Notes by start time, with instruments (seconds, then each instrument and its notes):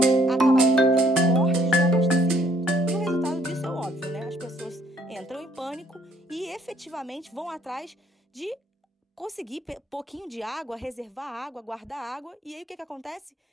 Already playing: marimba C4 G5, kalimba G4 E5
0.02 kalimba C5, marimba C5, maracas
0.40 kalimba C4 A5, marimba C4
0.58 marimba E5, kalimba E5, maracas
0.77 marimba G4 C5, kalimba E5
0.97 kalimba E5, maracas
1.16 kalimba F3, marimba F3, maracas
1.36 kalimba C5
1.54 kalimba B4, maracas
1.72 marimba F3 C5, kalimba F3, maracas
1.92 kalimba A4, marimba C5
2.10 marimba F3, kalimba C4, maracas
2.30 kalimba F4, maracas
2.68 marimba F3, kalimba F3 D5, maracas
2.87 kalimba A4, maracas
3.07 marimba C4 F4, kalimba A4
3.25 kalimba A4, maracas
3.44 kalimba D3, marimba D3, maracas
3.64 marimba E4, kalimba A4
3.82 kalimba G4, maracas
4.02 kalimba D3, marimba D3 A4, maracas
4.21 kalimba F4, marimba A4
4.40 marimba D3, kalimba A3, maracas
4.59 marimba G4, kalimba G4, maracas
4.97 marimba G3, kalimba G3 E5
5.16 kalimba B4, marimba B4, maracas
5.34 marimba D4 G4, kalimba B4
5.54 kalimba B4, maracas
5.72 kalimba E3, marimba E3, maracas
5.92 marimba F4, kalimba B4
6.11 kalimba A4, maracas
6.30 marimba E3, kalimba E3, maracas
6.49 kalimba G4, marimba B4
6.68 marimba E3, kalimba B3, maracas
6.86 kalimba G4, marimba G4, maracas
7.25 kalimba G3 E5, marimba G3, maracas
7.44 kalimba B4, marimba B4, maracas
7.63 marimba D4 G4, kalimba B4
7.82 kalimba B4, maracas